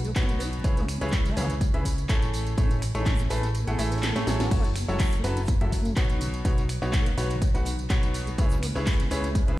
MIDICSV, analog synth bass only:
0, 0, Header, 1, 2, 480
1, 0, Start_track
1, 0, Tempo, 483871
1, 637, Time_signature, 4, 2, 24, 8
1, 9499, End_track
2, 0, Start_track
2, 0, Title_t, "Analog synth bass"
2, 0, Program_c, 0, 38
2, 0, Note_on_c, 0, 35, 96
2, 134, Note_off_c, 0, 35, 0
2, 157, Note_on_c, 0, 35, 97
2, 614, Note_off_c, 0, 35, 0
2, 637, Note_on_c, 0, 37, 94
2, 979, Note_off_c, 0, 37, 0
2, 1004, Note_on_c, 0, 37, 99
2, 1334, Note_off_c, 0, 37, 0
2, 1357, Note_on_c, 0, 37, 101
2, 1699, Note_off_c, 0, 37, 0
2, 1724, Note_on_c, 0, 37, 100
2, 2054, Note_off_c, 0, 37, 0
2, 2077, Note_on_c, 0, 33, 94
2, 2535, Note_off_c, 0, 33, 0
2, 2557, Note_on_c, 0, 33, 98
2, 2899, Note_off_c, 0, 33, 0
2, 2924, Note_on_c, 0, 33, 95
2, 3254, Note_off_c, 0, 33, 0
2, 3276, Note_on_c, 0, 33, 98
2, 3618, Note_off_c, 0, 33, 0
2, 3643, Note_on_c, 0, 33, 99
2, 3734, Note_off_c, 0, 33, 0
2, 3756, Note_on_c, 0, 33, 97
2, 4098, Note_off_c, 0, 33, 0
2, 4124, Note_on_c, 0, 45, 97
2, 4214, Note_off_c, 0, 45, 0
2, 4235, Note_on_c, 0, 33, 101
2, 4454, Note_off_c, 0, 33, 0
2, 4477, Note_on_c, 0, 30, 99
2, 4819, Note_off_c, 0, 30, 0
2, 4844, Note_on_c, 0, 30, 100
2, 5174, Note_off_c, 0, 30, 0
2, 5197, Note_on_c, 0, 30, 100
2, 5539, Note_off_c, 0, 30, 0
2, 5566, Note_on_c, 0, 42, 100
2, 5895, Note_off_c, 0, 42, 0
2, 5917, Note_on_c, 0, 35, 96
2, 6375, Note_off_c, 0, 35, 0
2, 6398, Note_on_c, 0, 35, 96
2, 6739, Note_off_c, 0, 35, 0
2, 6765, Note_on_c, 0, 35, 98
2, 7095, Note_off_c, 0, 35, 0
2, 7117, Note_on_c, 0, 35, 100
2, 7459, Note_off_c, 0, 35, 0
2, 7484, Note_on_c, 0, 35, 99
2, 7814, Note_off_c, 0, 35, 0
2, 7837, Note_on_c, 0, 35, 94
2, 8295, Note_off_c, 0, 35, 0
2, 8317, Note_on_c, 0, 37, 100
2, 8659, Note_off_c, 0, 37, 0
2, 8685, Note_on_c, 0, 37, 94
2, 9015, Note_off_c, 0, 37, 0
2, 9038, Note_on_c, 0, 37, 100
2, 9379, Note_off_c, 0, 37, 0
2, 9405, Note_on_c, 0, 37, 99
2, 9499, Note_off_c, 0, 37, 0
2, 9499, End_track
0, 0, End_of_file